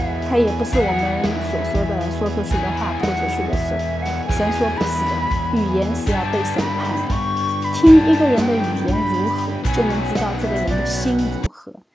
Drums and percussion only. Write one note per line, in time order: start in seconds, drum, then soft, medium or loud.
0.22 closed hi-hat soft
0.47 closed hi-hat medium
0.73 kick medium
0.73 closed hi-hat medium
0.99 closed hi-hat soft
1.24 snare medium
1.24 closed hi-hat medium
1.50 closed hi-hat medium
1.75 kick medium
1.75 closed hi-hat medium
2.01 closed hi-hat medium
2.26 closed hi-hat medium
2.51 kick medium
2.51 closed hi-hat medium
2.77 closed hi-hat medium
3.03 snare loud
3.03 closed hi-hat medium
3.28 closed hi-hat medium
3.53 kick medium
3.53 closed hi-hat medium
3.79 closed hi-hat medium
4.05 snare soft
4.05 closed hi-hat medium
4.29 kick medium
4.29 closed hi-hat medium
4.55 closed hi-hat soft
4.81 snare medium
4.81 closed hi-hat medium
5.06 snare soft
5.06 closed hi-hat medium
5.31 kick medium
5.31 closed hi-hat medium
5.56 closed hi-hat soft
5.82 closed hi-hat medium
6.07 kick medium
6.07 closed hi-hat medium
6.07 shaker medium
6.20 shaker soft
6.33 closed hi-hat soft
6.58 snare medium
6.58 closed hi-hat medium
6.58 shaker medium
6.85 closed hi-hat medium
6.85 shaker soft
6.97 shaker medium
7.10 kick medium
7.10 closed hi-hat medium
7.37 closed hi-hat medium
7.49 shaker medium
7.61 closed hi-hat medium
7.61 shaker soft
7.86 kick medium
7.86 closed hi-hat medium
7.86 shaker medium
7.99 shaker soft
8.13 closed hi-hat medium
8.37 snare loud
8.37 closed hi-hat medium
8.37 shaker medium
8.63 closed hi-hat medium
8.63 shaker soft
8.76 shaker medium
8.88 kick medium
8.88 closed hi-hat medium
9.14 closed hi-hat medium
9.27 shaker medium
9.38 closed hi-hat medium
9.38 shaker soft
9.65 kick medium
9.65 closed hi-hat medium
9.65 shaker medium
9.90 closed hi-hat soft
10.15 snare loud
10.15 closed hi-hat medium
10.15 shaker medium
10.41 closed hi-hat medium
10.41 shaker soft
10.56 shaker medium
10.67 kick medium
10.67 closed hi-hat medium
10.93 closed hi-hat medium
11.07 shaker medium
11.19 closed hi-hat medium
11.19 shaker soft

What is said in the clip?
它也不是我们所说的说出去的话泼出去的水。神说不是的，语言是要被审判的。听一个人的语言如何，就能知道这个人的心如何。